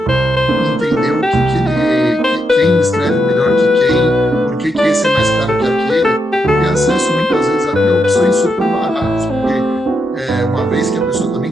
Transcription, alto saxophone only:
X:1
M:3/4
L:1/8
Q:"Swing" 1/4=141
K:Gmix
V:1 name="Alto saxophone"
c c2 _B A G- | G _E3 c B- | B A B4- | B3 z d c- |
c A G B A G | A B c2 A2 | B B2 A G E- | E C4 z |
z6 |]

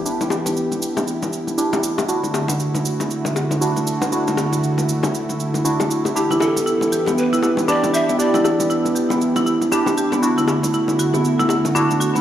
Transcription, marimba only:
X:1
M:4/4
L:1/16
Q:"Swing 16ths" 1/4=118
K:Em
V:1 name="Marimba"
z16 | z16 | z16 | z E E z E z G B, z E E z D z G B, |
z E E z E z G B, z E E z D z G B, | z E E z E z F B, z E E z D z F B, |]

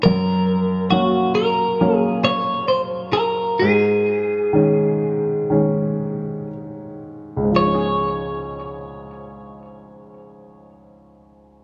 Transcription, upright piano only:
X:1
M:4/4
L:1/8
Q:1/4=61
K:Db
V:1 name="Upright piano" clef=bass
G,,2 [G,B,D]2 [G,B,D]2 z2 | A,,2 [E,A,D]2 [E,A,D]2 z2 | [D,,A,,F,A,DA]8 |]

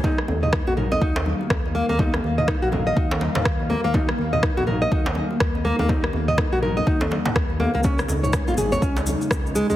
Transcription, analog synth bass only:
X:1
M:4/4
L:1/16
Q:"Swing 16ths" 1/4=123
K:Db
V:1 name="Analog synth bass" clef=bass
z2 E,,3 B,,,3 E,,3 z E,,3 E,,- | E,,2 E,,3 B,,,3 E,,3 z E,,3 E,,- | E,,2 E,,3 B,,,3 E,,3 z E,,3 E,,- | E,,2 E,,3 B,,,3 E,,3 z E,,3 D,,- |
D,,2 D,,3 A,,,3 D,,3 z D,,3 D,, |]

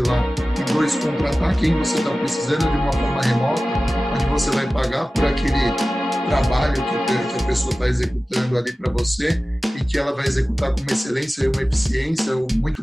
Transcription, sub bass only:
X:1
M:4/4
L:1/16
Q:"Swing 16ths" 1/4=94
K:F#
V:1 name="Sub bass" clef=bass
B,,,2 B,,, z4 A,,, C,,2 z6 | F,,,3 z4 F,,, z E,,, E,,,2 z4 | F,,,4 z3 E,,, F,,,2 z4 A,,,2 | B,,,3 z4 B,,, z _B,,, B,,,2 z4 |
B,,,4 z3 _B,,, =B,,,2 z4 =F,,,2 |]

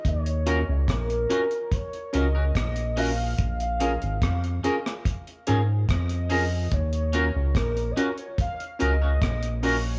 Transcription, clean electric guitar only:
X:1
M:4/4
L:1/16
Q:1/4=72
K:Ebm
V:1 name="Clean electric guitar"
z2 [DGB] z3 [DGB] z3 [DGB] [DGB] z2 [DGB] z | z2 [DAB] z3 [DAB] z3 [DAB] z3 [DAB] z | z2 [DGB] z3 [DGB] z3 [DGB] [DGB] z2 [DGB] z |]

